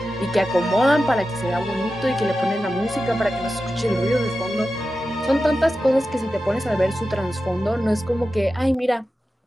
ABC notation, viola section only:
X:1
M:3/4
L:1/8
Q:1/4=61
K:Bbm
V:1 name="Viola section"
d e d4 | d c B d e2 | c4- c z |]